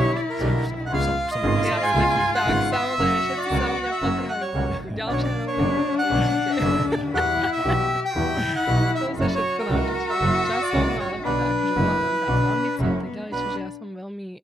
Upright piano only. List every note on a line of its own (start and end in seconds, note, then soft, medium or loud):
0.00 0.10 B2 medium
0.00 0.10 G3 medium
0.00 0.10 B3 medium
0.00 0.10 G4 medium
0.40 0.62 B1 medium
0.40 0.62 B2 medium
0.40 0.62 D3 medium
0.40 0.62 G3 medium
0.40 0.62 B3 medium
0.40 0.62 G4 medium
0.72 0.79 A#1 medium
0.80 0.86 B1 medium
0.86 0.92 C2 medium
0.93 1.14 C#2 medium
0.93 1.14 C#3 medium
0.93 1.14 G#3 medium
0.93 1.14 B3 medium
0.93 1.14 F4 medium
1.43 1.65 G#1 medium
1.43 1.65 G#2 medium
1.43 1.65 C#3 medium
1.43 1.65 G#3 medium
1.43 1.65 B3 medium
1.43 1.65 F4 medium
1.95 2.17 C#2 medium
1.95 2.17 C#3 medium
1.95 2.17 G#3 medium
1.95 2.17 B3 medium
1.95 2.17 F4 medium
2.47 2.69 G#1 medium
2.47 2.69 G#2 medium
2.47 2.68 C#3 medium
2.47 2.68 G#3 medium
2.47 2.69 B3 medium
2.47 2.69 F4 medium
2.98 3.20 F#2 medium
2.98 3.20 C#3 medium
2.98 3.20 F#3 medium
2.98 3.20 A#3 medium
2.98 3.20 F#4 medium
3.51 3.72 C#2 medium
3.51 3.72 C#3 medium
3.51 3.72 F#3 medium
3.51 3.73 A#3 medium
3.51 3.73 F#4 medium
4.02 4.24 F#2 medium
4.02 4.24 C#3 medium
4.02 4.24 F#3 medium
4.02 4.24 A#3 medium
4.02 4.24 F#4 medium
4.54 4.76 C#2 medium
4.54 4.76 C#3 medium
4.54 4.76 F#3 medium
4.54 4.76 A#3 medium
4.54 4.76 F#4 medium
4.87 4.93 G#1 soft
4.94 5.00 A1 medium
5.00 5.06 A#1 medium
5.07 5.28 B1 medium
5.07 5.28 B2 medium
5.07 5.28 D3 medium
5.07 5.28 B3 medium
5.07 5.28 C#4 medium
5.07 5.29 F#4 medium
5.58 5.80 F#1 medium
5.58 5.80 F#2 medium
5.58 5.80 D3 medium
5.58 5.80 B3 medium
5.58 5.80 C#4 medium
5.58 5.80 F#4 medium
6.10 6.32 B1 medium
6.10 6.32 B2 medium
6.10 6.32 D3 medium
6.10 6.32 B3 medium
6.10 6.32 C#4 medium
6.10 6.32 F#4 medium
6.61 6.83 F#1 medium
6.61 6.83 F#2 medium
6.61 6.83 D3 medium
6.61 6.83 B3 medium
6.61 6.83 C#4 medium
6.61 6.83 F#4 medium
6.94 7.00 C#2 medium
7.01 7.07 D2 medium
7.07 7.13 D#2 medium
7.13 7.35 E2 medium
7.13 7.35 E3 medium
7.13 7.35 G3 medium
7.13 7.35 B3 medium
7.13 7.35 F#4 medium
7.64 7.86 B1 medium
7.64 7.86 B2 medium
7.64 7.86 E3 medium
7.64 7.86 G3 medium
7.64 7.87 B3 medium
7.64 7.86 F#4 medium
8.16 8.38 E2 medium
8.16 8.38 E3 medium
8.16 8.37 G3 medium
8.16 8.38 B3 medium
8.16 8.38 F#4 medium
8.67 8.89 B1 medium
8.67 8.89 B2 medium
8.67 8.89 E3 medium
8.67 8.89 G3 medium
8.67 8.89 B3 medium
8.67 8.89 F#4 medium
8.99 9.06 D#2 soft
9.07 9.13 E2 medium
9.13 9.19 F2 medium
9.18 9.40 F#2 medium
9.18 9.40 C#3 medium
9.18 9.40 F#3 medium
9.18 9.40 A#3 medium
9.18 9.40 E4 medium
9.71 9.92 C#2 medium
9.71 9.92 C#3 medium
9.71 9.92 F#3 medium
9.71 9.92 A#3 medium
9.71 9.92 E4 medium
10.22 10.43 F#2 medium
10.22 10.43 C#3 medium
10.22 10.43 F#3 medium
10.22 10.43 A#3 medium
10.22 10.44 E4 medium
10.72 10.95 C#2 medium
10.72 10.94 C#3 medium
10.72 10.94 F#3 medium
10.72 10.95 A#3 medium
10.72 10.95 E4 medium
11.05 11.11 G#1 soft
11.12 11.18 A1 medium
11.18 11.24 A#1 medium
11.25 11.46 B1 medium
11.25 11.46 B2 medium
11.25 11.46 D3 medium
11.25 11.46 F#3 medium
11.25 11.46 B3 medium
11.25 11.46 F#4 medium
11.75 11.98 F#1 medium
11.75 11.98 F#2 medium
11.75 11.97 D3 medium
11.75 11.98 F#3 medium
11.75 11.98 B3 medium
11.75 11.98 F#4 medium
12.28 12.50 B1 medium
12.28 12.49 B2 medium
12.28 12.49 D3 medium
12.28 12.49 F#3 medium
12.28 12.49 B3 medium
12.28 12.49 F#4 medium
12.79 13.01 F#2 medium
12.79 13.01 C#3 medium
12.79 13.01 F#3 medium
12.79 13.01 A#3 medium
12.79 13.02 E4 medium
13.32 13.53 B1 medium
13.32 13.53 B3 medium
13.32 13.53 D4 medium
13.32 13.53 F#4 medium